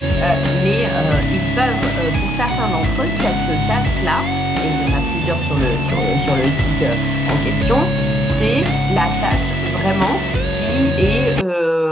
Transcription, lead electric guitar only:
0.00 0.43 C#5 loud
0.44 1.09 C#5 medium
1.12 2.18 E5 loud
2.14 2.48 G#5 loud
2.48 2.84 F#5 loud
2.84 3.19 E5 loud
3.17 3.82 F#5 loud
3.85 4.21 E5 loud
4.20 4.87 F#5 loud
4.87 5.89 A5 loud
5.90 6.43 F#5 loud
6.43 6.59 E5 loud
6.59 6.91 E5 loud
6.93 7.61 E5 loud
7.62 8.67 C#5 loud
8.63 9.28 F#5 loud
9.31 9.65 E5 loud
9.66 10.35 E5 loud
10.35 11.33 C#5 medium
11.37 11.41 G#5 loud

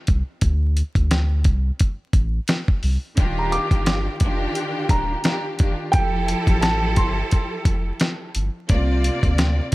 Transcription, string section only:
3.17 4.13 D#3 loud
3.17 4.13 D4 medium
3.17 4.14 F4 loud
3.17 4.14 G4 loud
4.22 5.17 D#3 loud
4.22 5.18 D4 medium
4.22 5.18 F4 loud
4.22 5.18 G4 loud
5.25 5.57 D#3 medium
5.25 5.57 D4 medium
5.25 5.57 F4 medium
5.25 5.57 G4 loud
5.58 5.91 D#3 medium
5.58 5.91 D4 medium
5.58 5.91 F4 medium
5.58 5.91 G4 medium
5.94 8.32 F3 loud
5.94 8.32 E4 medium
5.94 8.33 G4 loud
5.94 8.33 A4 loud
8.69 9.65 C3 loud
8.69 9.66 A#3 loud
8.69 9.66 F4 medium
8.69 9.66 D5 loud
9.71 9.74 C3 loud

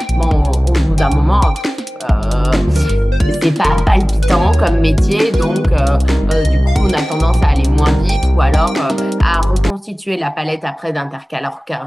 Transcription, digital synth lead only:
0.00 0.50 G5 loud
0.98 1.16 G5 medium
1.43 1.51 G5 medium
1.56 1.62 G5 medium
2.76 3.09 A#4 medium
3.12 3.19 C5 loud
3.20 3.38 D5 medium
3.65 3.82 A#4 medium
4.22 4.29 B4 medium
4.31 4.94 C#5 medium
5.34 5.65 B4 medium
6.31 6.64 D#5 medium
6.67 6.74 F5 medium
6.75 6.93 G5 medium
6.98 7.61 G5 medium
8.09 8.27 G5 medium
8.54 8.62 G5 medium
8.67 8.73 G5 medium

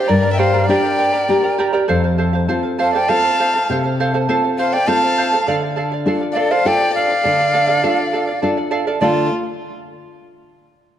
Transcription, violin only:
0.00 0.10 G4 medium
0.09 0.32 A#4 medium
0.32 0.40 E5 soft
0.39 0.68 C5 medium
0.69 1.55 D5 medium
2.80 2.93 C5 medium
2.94 3.10 D5 medium
3.09 3.68 F5 medium
4.59 4.75 C5 medium
4.73 4.89 D5 medium
4.88 5.47 F5 medium
6.32 6.39 D5 soft
6.37 6.53 A4 medium
6.51 6.68 C5 medium
6.67 6.95 D5 medium
6.96 8.39 D5 medium
9.02 9.29 F4 medium

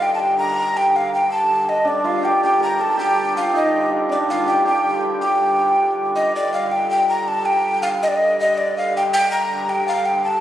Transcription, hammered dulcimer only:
1.85 3.59 D4 medium
2.04 3.35 F4 medium
2.23 2.43 G4 medium
2.43 2.97 G4 medium
2.60 2.85 A#4 medium
2.79 5.72 A4 medium
2.97 4.46 G4 medium
3.36 4.28 F4 medium
3.53 4.15 D#4 medium
4.09 7.82 D4 medium
4.29 7.65 F4 medium
4.46 4.64 G4 medium
4.65 5.21 G4 medium
5.21 8.35 G4 medium

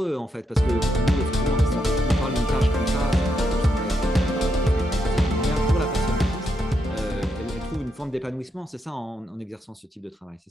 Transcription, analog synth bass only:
0.56 0.78 D2 loud
0.82 0.93 D1 medium
0.95 1.06 D1 medium
1.08 1.29 D2 loud
1.33 1.44 D1 medium
1.46 1.57 D1 medium
1.59 1.70 D2 loud
1.85 1.96 D1 loud
1.98 2.08 D1 medium
2.10 2.21 D2 loud
2.36 2.47 D1 medium
2.49 2.60 D1 medium
2.62 2.83 D2 loud
2.87 2.98 D1 medium
3.00 3.11 D1 medium
3.13 3.35 D2 loud
3.38 3.49 D1 medium
3.51 3.62 D1 medium
3.64 3.75 D2 loud
3.90 4.01 D1 loud
4.02 4.13 D1 loud
4.15 4.26 D2 loud
4.41 4.52 D1 medium
4.54 4.65 D1 medium
4.67 4.88 D2 loud
4.92 5.03 D1 medium
5.05 5.16 D1 medium
5.18 5.40 D2 loud
5.44 5.54 D1 medium
5.56 5.67 D1 medium
5.69 5.80 D2 loud
5.95 6.06 D1 loud
6.08 6.19 D1 medium
6.21 6.31 D2 loud
6.46 6.57 D1 medium
6.59 6.70 D1 loud
6.72 6.94 D2 loud
6.97 7.08 D1 medium
7.10 7.21 D1 medium
7.23 7.45 D2 loud
7.49 7.60 D1 medium
7.61 7.72 D1 medium
7.74 7.85 D2 loud
8.00 8.11 D1 medium
8.13 8.24 D1 loud
8.26 8.36 D2 loud
8.51 8.62 D1 medium
8.64 8.75 D1 medium

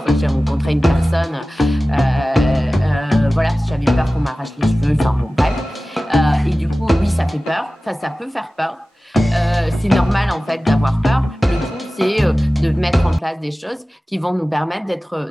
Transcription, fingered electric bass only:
0.09 0.81 D2 loud
0.85 1.21 E2 medium
1.61 1.97 D2 medium
1.99 2.17 C2 medium
2.36 2.72 D2 medium
2.75 2.93 G1 medium
3.12 3.84 A1 loud
3.87 4.23 B1 medium
4.63 4.99 A1 medium
5.01 5.20 C2 medium
6.14 6.86 D2 loud
6.90 7.26 E2 medium
9.16 9.88 A1 loud
9.92 10.28 B1 medium
10.67 11.03 A1 medium
11.05 11.24 C2 medium
12.19 12.91 D2 loud
12.94 13.19 E2 medium

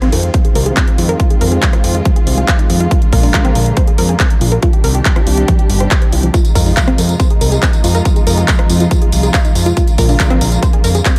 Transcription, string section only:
0.00 2.88 D#3 medium
0.00 4.58 F3 medium
0.00 4.59 G#3 medium
0.00 2.88 C4 medium
0.00 4.59 F4 medium
2.91 4.61 D3 medium
2.91 4.61 A#3 medium
4.63 6.32 C3 medium
4.63 6.32 D#3 medium
4.63 6.32 G3 medium
4.63 6.32 D4 medium
4.63 6.32 G4 medium
6.34 9.73 C3 medium
6.34 11.18 F3 medium
6.34 11.18 G#3 medium
6.34 9.73 D#4 medium
6.34 11.18 F4 medium
9.77 11.18 D3 medium
9.77 11.18 A#3 medium

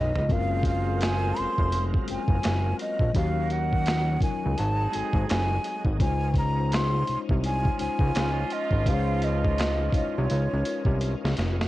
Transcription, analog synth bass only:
0.00 0.13 B1 loud
0.18 0.32 C#2 medium
0.31 1.33 F#1 loud
1.39 1.47 F1 medium
1.59 1.99 F1 medium
2.10 2.18 F#1 medium
2.29 2.40 F#1 medium
2.46 2.74 F#1 medium
3.00 3.12 A#1 medium
3.16 4.18 D#2 loud
4.22 4.31 C#2 medium
4.46 4.56 C#2 medium
4.60 4.88 G#1 loud
4.95 5.04 G#1 soft
5.15 5.26 G#1 loud
5.31 5.59 F#1 loud
5.86 6.03 G#1 medium
6.01 7.04 C#2 loud
7.09 7.18 C2 medium
7.31 7.70 C2 medium
7.81 7.89 C#2 medium
8.01 8.12 C#2 loud
8.16 8.45 C#2 loud
8.72 8.89 G#1 medium
8.87 9.90 C#2 loud
9.94 10.02 C2 medium
10.18 10.28 C2 medium
10.31 10.48 C#2 medium
10.53 10.63 C#2 medium
10.86 11.15 C2 loud
11.25 11.35 C#2 medium
11.38 11.66 F1 loud

